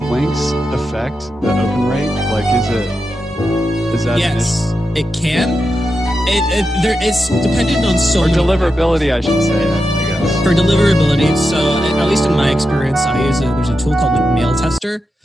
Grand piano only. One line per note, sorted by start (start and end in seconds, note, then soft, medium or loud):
0.00 1.35 D2 medium
0.00 1.35 D3 medium
0.00 1.35 A3 soft
0.00 1.35 B3 soft
0.00 1.36 F#4 medium
1.42 3.28 G1 medium
1.42 3.28 G2 medium
1.42 3.27 D3 medium
1.42 3.28 G3 soft
1.42 3.29 B3 soft
1.42 3.29 F#4 medium
3.36 5.26 A1 medium
3.36 5.26 A2 medium
3.36 5.25 E3 soft
3.36 5.25 A3 soft
3.36 5.26 C#4 soft
3.36 5.27 G4 medium
5.33 7.22 B1 medium
5.33 7.22 B2 medium
5.33 7.21 D3 medium
5.33 7.21 A3 soft
5.33 7.22 B3 soft
5.33 7.22 F#4 medium
7.29 9.15 B1 medium
7.29 9.16 B2 medium
7.29 9.14 D3 medium
7.29 9.15 G3 soft
7.29 9.16 B3 medium
7.33 9.17 E4 medium
9.23 10.17 A1 medium
9.23 10.17 A2 medium
9.23 10.16 D3 medium
9.23 10.17 G3 medium
9.23 10.18 A3 medium
9.23 10.18 E4 medium
10.20 11.14 A1 medium
10.20 11.14 A2 medium
10.20 11.13 C#3 medium
10.20 11.14 G3 medium
10.20 11.15 A3 medium
10.24 11.15 E4 medium
11.16 13.06 D2 medium
11.16 11.18 D3 medium
11.16 13.06 D3 medium
11.16 13.06 F#3 medium
11.16 13.06 A3 medium
11.21 13.07 E4 medium
13.14 14.09 B1 medium
13.14 14.10 B2 medium
13.14 14.08 D3 medium
13.14 14.09 A3 soft
13.14 14.10 B3 soft
13.18 14.10 F#4 medium
14.12 14.78 B1 medium
14.12 14.78 B2 medium
14.12 14.78 D3 medium
14.12 14.78 G#3 soft
14.12 14.78 B3 soft
14.16 14.78 E4 medium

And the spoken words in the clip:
links affect the open rate? Like, is it, is that yes, it can. It, it, there it's dependent on so or many deliverability factors. i should say I, I, guess for deliverability so at least in my experience i use a there's a tool called like Mailtester